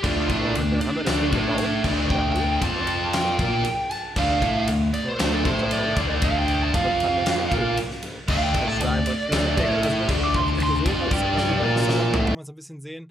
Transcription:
<<
  \new Staff \with { instrumentName = "Lead electric guitar" } { \time 4/4 \key d \minor \tempo 4 = 116 f'8 d'2. r8 | g''4 a''4 g''4. a''8 | f''4 r8 d''16 c''8 a'16 c''8 d''8 r8 | f''16 g''8 a''16 f''2 r4 |
f''16 g''8 a''16 d''2 r8. d'''16 | c'''16 a''16 c'''16 a''16 d''2 r4 | }
  \new Staff \with { instrumentName = "Overdriven electric guitar" } { \time 4/4 \key d \minor <d a d'>8 <a e' a'>8 <d a>8 r8 <d a d'>8 <a e' a'>4 <d a d'>8~ | <d a d'>4 <f c' f'>4. <bes f' bes'>8 r4 | <d a d'>8 <a e' a'>8 <d a>8 r8 <d a d'>8 <a e' a'>4 <d a d'>8~ | <d a d'>4 <f c' f'>4. <bes f' bes'>8 r4 |
<d a d'>8 <a e' a'>8 <d a>8 r8 <d a d'>8 <a e' a'>4 <d a d'>8~ | <d a d'>4 <f c' f'>8 <g d' g'>4 <bes f' bes'>4 <a e' a'>8 | }
  \new Staff \with { instrumentName = "Fingered electric bass" } { \clef bass \time 4/4 \key d \minor d,8 a,8 d,8 r8 d,8 a,4 d,8~ | d,4 f,4. bes,8 r4 | d,8 a,8 d,8 r8 d,8 a,4 d,8~ | d,4 f,4. bes,8 r4 |
d,8 a,8 d,8 r8 d,8 a,4 d,8~ | d,4 f,8 g,4 bes,4 a,8 | }
  \new DrumStaff \with { instrumentName = "Drums" } \drummode { \time 4/4 <cymc bd>8 <bd cymr>8 cymr8 cymr8 <cymr sn>8 <bd cymr>8 cymr8 <cymc bd>8 | bd8 cymr8 <bd cymr>8 cymr8 <cymr sn>8 <bd cymr>8 cymr8 cymr8 | <cymc bd>8 <bd cymr>8 cymr8 cymr8 <cymr sn>8 <bd cymr>8 cymr8 <bd cymr>8 | <bd cymr>8 cymr8 <bd cymr>8 cymr8 <cymr sn>8 <bd cymr>8 cymr16 sn16 cymr8 |
<cymc bd>8 <bd cymr>8 cymr8 cymr8 <cymr sn>8 <bd cymr>8 cymr8 <cymc bd>8 | bd8 cymr8 <bd cymr>8 <bd cymr>8 sn16 tommh8 sn16 sn8 tomfh16 tomfh16 | }
>>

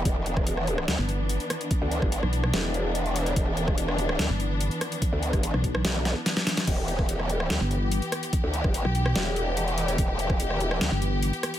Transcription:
<<
  \new Staff \with { instrumentName = "String section" } { \time 4/4 \key e \minor \tempo 4 = 145 << { d'1~ | d'1~ | d'1~ | d'1 |
g'1~ | g'1~ | g'1 | } \\ { <e b>1~ | <e b>1~ | <e b>1~ | <e b>1~ |
<e b>1~ | <e b>1~ | <e b>1 | } >> }
  \new Staff \with { instrumentName = "Wobble bass" } { \clef bass \time 4/4 \key e \minor e,,4 e,,4 d,16 r4. r16 | r16 d,8 g,,8 r8. e,,2 | e,,4 e,,4 d,16 r4. r16 | r16 d,8 g,,8 r8. b,,8. r4 r16 |
e,,4 e,,4 d,16 r4. r16 | r16 d,8 g,,8 r8. e,,2 | e,,4 e,,4 d,16 r4. r16 | }
  \new Staff \with { instrumentName = "Wobble bass" } { \clef bass \time 4/4 \key e \minor r2 r16 g,,4 r8. | r4 r16 b,,8. r2 | r2 r16 g,,4 r8. | r4 r16 b,,8. r2 |
r2 r16 g,,4 r8. | r4 r16 b,,8. r2 | r2 r16 g,,4 r8. | }
  \new DrumStaff \with { instrumentName = "Drums" } \drummode { \time 4/4 <hh bd>8 hh16 <bd ss>16 hh16 ss16 hh16 ss16 <hh sn>8 hh8 hh16 hh16 <hho ss>16 hh16 | <hh bd>8 hh16 <bd ss>16 hh16 ss16 hh16 ss16 <hh sn>8 hh8 hh16 hh16 hho16 hh16 | <hh bd>8 hh16 <bd ss>16 hh16 ss16 hh16 ss16 <hh sn>8 hh8 hh16 hh16 <hho ss>16 hh16 | <hh bd>8 hh16 <hh bd ss>16 hh16 ss16 <hh bd>16 ss16 <hh sn>8 <hh sn>8 <hh sn>16 <hh sn>16 <hho sn>16 <hh sn>16 |
<cymc hh bd>8 hh16 <bd ss>16 hh16 ss16 hh16 ss16 <hh sn>8 hh8 hh16 hh16 <hho ss>16 hh16 | <hh bd>8 hh16 <bd ss>16 hh16 ss16 hh16 ss16 <hh sn>8 hh8 hh16 hh16 hho16 hh16 | <hh bd>8 hh16 <bd ss>16 hh16 ss16 hh16 ss16 <hh sn>8 hh8 hh16 hh16 <hho ss>16 hh16 | }
>>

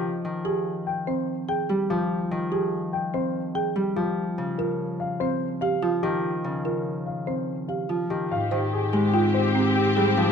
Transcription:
<<
  \new Staff \with { instrumentName = "Grand piano" } { \time 5/4 \key ees \mixolydian \tempo 4 = 145 r4 aes'8 r8 g''8 c''8 r8 g''8 r8 g'8 | r4 aes'8 r8 g''8 c''8 r8 g''8 r8 g'8 | r4 bes'8 r8 f''8 c''8 r8 f''8 r8 g'8 | r4 bes'8 r8 f''8 c''8 r8 f''8 r8 g'8 |
\key aes \major f''8 r8 aes'8 r8 g''8 c''8 r8 g''8 r8 g'8 | }
  \new Staff \with { instrumentName = "Alto flute" } { \time 5/4 \key ees \mixolydian r1 r4 | r1 r4 | r1 r4 | r1 r4 |
\key aes \major g'8 g'8 g'8 g'8 g'8 g'8 g'8 g'8 g'8 g'8 | }
  \new Staff \with { instrumentName = "Marimba" } { \time 5/4 \key ees \mixolydian r4 g'8 r4 c'8 r8 aes'8 g'8 r8 | r4 g'8 r4 c'8 r8 aes'8 g'8 r8 | r4 f'8 r4 c'8 r8 g'8 f'8 r8 | r4 f'8 r4 c'8 r8 g'8 f'8 r8 |
\key aes \major r8 c''8 r8 g'8 f'8 r8 c'8 r8 aes'8 g'8 | }
  \new Staff \with { instrumentName = "String section" } { \time 5/4 \key ees \mixolydian r1 r4 | r1 r4 | r1 r4 | r1 r4 |
\key aes \major <c' g'>1~ <c' g'>4 | }
  \new Staff \with { instrumentName = "Harp" } { \clef bass \time 5/4 \key ees \mixolydian f8 ees2.~ ees8 g8 f8~ | f8 ees2.~ ees8 g8 f8~ | f8 des2.~ des8 f8 ees8~ | ees8 des2.~ des8 f8 ees8 |
\key aes \major r8 ees4 aes2~ aes8 g8 f8 | }
  \new Staff \with { instrumentName = "Bass clarinet" } { \clef bass \time 5/4 \key ees \mixolydian r1 r4 | r1 r4 | r1 r4 | r1 r4 |
\key aes \major aes,1~ aes,4 | }
>>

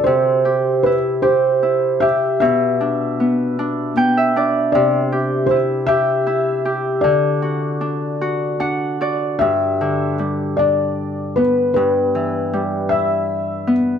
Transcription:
<<
  \new Staff \with { instrumentName = "Felt piano" } { \time 6/8 \key g \major \tempo 4. = 51 c''4 b'8 c''4 e''8 | e''2 r4 | d''4 c''8 e''4. | d''2 r4 |
e''4 r8 d''4 b'8 | b'4. e''4 r8 | }
  \new Staff \with { instrumentName = "Harp" } { \time 6/8 \key g \major << { r2. | r2 g''16 e''16 d''8 | r2. | r2 fis''8 d''8 |
r2. | r2. | } \\ { c8 g'8 e'8 g'8 e'8 g'8 | b,8 d'8 b8 d'8 b8 d'8 | c8 g'8 e'8 g'8 e'8 g'8 | d8 fis'8 d'8 fis'8 d'8 fis'8 |
g,8 d8 g8 d'4 b8 | g,8 e8 g8 e'4 b8 | } >> }
>>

